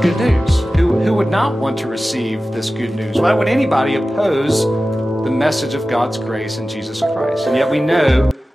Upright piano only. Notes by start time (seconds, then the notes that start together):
Already playing: A2 A3 G4 B4 C5
0.90 A2 A3 G4 C5
3.15 A2 A3 G4 C5
4.48 A2 A3 G4 A4
4.59 B4
7.02 B4 E5
7.20 A4 D5
7.46 G4 C5
7.90 E4 A4
8.07 C3 A#3 D#4 C5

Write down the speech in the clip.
good news. Who, who would not want to receive this good news? Why would anybody oppose the message of God's grace in Jesus Christ? And yet we know